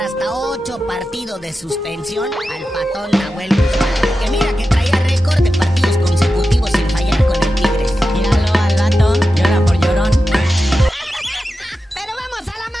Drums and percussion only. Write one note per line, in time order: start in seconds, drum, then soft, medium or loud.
3.13 snare loud
3.51 snare medium
3.58 kick loud
3.58 crash loud
3.73 closed hi-hat soft
3.81 cross-stick medium
3.81 cabasa medium
3.96 closed hi-hat medium
4.03 cross-stick loud
4.26 cabasa medium
4.41 cross-stick medium
4.41 closed hi-hat medium
4.64 closed hi-hat soft
4.71 kick loud
4.71 cross-stick medium
4.71 cabasa medium
4.86 closed hi-hat medium
4.93 cross-stick loud
5.09 closed hi-hat soft
5.16 cabasa medium
5.31 closed hi-hat medium
5.39 kick loud
5.54 closed hi-hat soft
5.62 cross-stick medium
5.62 cabasa medium
5.77 closed hi-hat medium
5.84 cross-stick loud
6.07 cabasa medium
6.22 cross-stick medium
6.22 closed hi-hat medium
6.44 closed hi-hat soft
6.52 kick loud
6.52 cabasa medium
6.67 closed hi-hat medium
6.74 cross-stick loud
6.89 closed hi-hat soft
6.97 cabasa medium
7.12 cross-stick medium
7.12 closed hi-hat medium
7.19 kick loud
7.34 closed hi-hat soft
7.42 cross-stick medium
7.42 cabasa medium
7.57 closed hi-hat medium
7.64 cross-stick loud
7.87 cabasa medium
8.02 cross-stick medium
8.02 closed hi-hat medium
8.24 closed hi-hat soft
8.32 kick loud
8.32 cross-stick medium
8.32 cabasa medium
8.47 closed hi-hat medium
8.55 cross-stick loud
8.70 closed hi-hat soft
8.77 cabasa medium
8.92 closed hi-hat medium
9.00 kick loud
9.15 closed hi-hat soft
9.22 cross-stick medium
9.22 cabasa medium
9.37 closed hi-hat medium
9.45 cross-stick loud
9.67 kick medium
9.67 cabasa medium
9.82 cross-stick medium
9.82 closed hi-hat medium
10.05 closed hi-hat soft
10.12 kick loud
10.12 cabasa medium
10.27 closed hi-hat medium
10.34 cross-stick loud
10.50 closed hi-hat soft
10.57 cabasa medium
10.72 cross-stick soft
10.72 closed hi-hat medium
10.80 kick loud